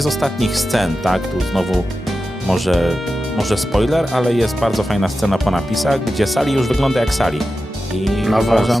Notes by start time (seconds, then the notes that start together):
Already playing: G1 G2 D#3 F3 G3 A#3 F4 G4 D#5
0.06 D#4 G4, closed hi-hat, tambourine
0.23 closed hi-hat, tambourine
0.40 G1 A#3 F4 G4 A4 D#5, muted clean electric guitar stroke, closed hi-hat, tambourine
0.57 C4, closed hi-hat
0.73 G1 A#3 A#4, snare, tambourine
0.90 closed hi-hat
1.07 G1 C5, muted clean electric guitar stroke, closed hi-hat, tambourine
1.23 C4, closed hi-hat, tambourine
1.40 D4 A#4, kick, closed hi-hat, tambourine
1.57 closed hi-hat, tambourine
1.74 G1, muted clean electric guitar stroke, kick, closed hi-hat, tambourine
1.90 D#4, closed hi-hat, tambourine
2.07 G1 C4 G4, snare, tambourine
2.24 muted clean electric guitar stroke, closed hi-hat
2.40 B1, open hi-hat, tambourine
2.57 A#3, closed hi-hat
2.73 C2 C3 C4 D#4 G4 A#4 D#5, kick, closed hi-hat, tambourine
2.90 muted clean electric guitar stroke, closed hi-hat
3.06 C2 A#3 C4 D#4 G4 D#5, closed hi-hat, tambourine
3.24 closed hi-hat
3.40 C2 A4, snare, tambourine
3.57 closed hi-hat
3.74 C2 C4 G4, kick, closed hi-hat, tambourine
3.91 closed hi-hat
4.07 G4, closed hi-hat, tambourine
4.24 C4, closed hi-hat, tambourine
4.40 C2 D#4, muted clean electric guitar stroke, closed hi-hat, tambourine
4.57 D#4, closed hi-hat
4.73 C2 A#3, snare, tambourine
4.90 muted clean electric guitar stroke, closed hi-hat
5.07 C#2, open hi-hat, tambourine
5.24 C4, closed hi-hat
5.39 D2 A2 D3 F#3 A3 D4 F#4 D5, kick, closed hi-hat, tambourine
5.57 closed hi-hat, tambourine
5.73 D2 A3 D4 F#4 D5, muted clean electric guitar stroke, closed hi-hat, tambourine
5.90 C4, closed hi-hat
6.01 G4
6.07 D2 C4 F#4, snare, tambourine
6.24 closed hi-hat
6.40 D2 A4, muted clean electric guitar stroke, closed hi-hat, tambourine
6.57 D4, closed hi-hat, tambourine
6.74 A3, kick, closed hi-hat, tambourine
6.90 closed hi-hat, tambourine
7.07 D2, muted clean electric guitar stroke, kick, closed hi-hat, tambourine
7.24 C4, closed hi-hat, tambourine
7.40 D2 D4, snare, tambourine
7.57 muted clean electric guitar stroke, closed hi-hat
7.74 F#1, open hi-hat, tambourine
7.91 D4, closed hi-hat
8.07 G1 G2 F3 G3 A#3 F4 G4 D5, kick, closed hi-hat, tambourine
8.24 muted clean electric guitar stroke, closed hi-hat, tambourine
8.40 G1 G3 A#3 F4 G4 A4 D5, closed hi-hat, tambourine
8.57 closed hi-hat